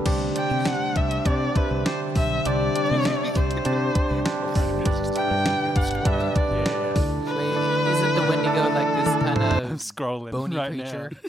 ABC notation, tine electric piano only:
X:1
M:4/4
L:1/8
Q:1/4=100
K:Clyd
V:1 name="Tine electric piano"
[DGcd] [DGcd] [DGcd] [DGcd] [DGcd] [DGce] [DGcd] [DGce] | [DGcd] [DGcd] [DGce] [DGcd] [DGcd] [DGd] [DGcd] [DGcd] | [DGBd] [DGBe] [DGBd] [DGBd] [DGBd] [DGBd] [DGBd] [DEAd]- | [DEAd] [DEAd] [DEAe] [DEAd] [DEAd] [DEAd] [DEAd] [DEAc] |]
V:2 name="Tine electric piano" clef=bass
C,3 z4 z | C,3 z4 z | G,,3 z4 D,- | D,2 z6 |]